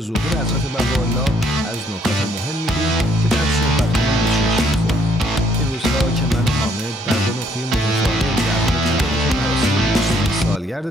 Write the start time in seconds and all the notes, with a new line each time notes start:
0.15 A1 A2 E3, kick, crash
0.31 A1 A2 E3, kick
0.49 crash
0.78 C2 C3 G3, snare, crash
0.95 A1 A2 E3, kick
1.11 crash
1.27 A1 A2 E3, kick
1.42 D2 D3 A3, kick, crash
1.58 muted overdriven electric guitar stroke, muted fingered electric bass stroke, muted distorted electric guitar stroke
1.74 crash
2.05 G2 G3 D4, snare, crash
2.21 muted fingered electric bass stroke, muted overdriven electric guitar stroke, muted distorted electric guitar stroke
2.37 crash
2.68 E2 E3 B3 E4, kick, crash
3.00 A1 A2 E3, kick, crash
3.31 D2 D3 A3 D4, snare, crash
3.62 crash
3.79 A1 A2 E3, kick, snare
3.94 A1 A2 E3 A3, kick, crash
4.27 crash
4.58 D2 D3 A3, snare, crash
4.74 A1 A2 E3, kick
4.89 A1 A2 E3, kick, crash
5.21 A1 A2 E3, kick, crash
5.37 A1 A2 E3, kick
5.54 crash
5.84 C2 C3 G3, snare, crash
6.00 A1 A2 E3, kick
6.16 crash
6.31 A1 A2 E3, kick, snare
6.47 D2 D3 A3, kick, crash
6.63 muted distorted electric guitar stroke, muted overdriven electric guitar stroke, muted fingered electric bass stroke
6.79 crash
7.10 G2 G3 D4, snare, crash
7.25 muted overdriven electric guitar stroke, muted fingered electric bass stroke, muted distorted electric guitar stroke
7.42 crash
7.73 A2 A3 E4 A4, kick, crash
8.05 A1 A2 E3, kick, crash
8.21 G1 G2 D3, kick
8.36 A1 A2 E3 A3, snare, crash
8.67 E2 E3 B3 E4, kick, crash
8.85 snare
8.99 D2 D3 A3 D4, kick, crash
9.30 C2 C3 G3 C4, kick, crash
9.62 G2 G3 D4, snare
9.77 A1 A2 E3 A3
9.95 snare
10.09 G1 G2 D3, snare
10.25 A1 A2 E3, kick, crash
10.41 A1 A2 E3, kick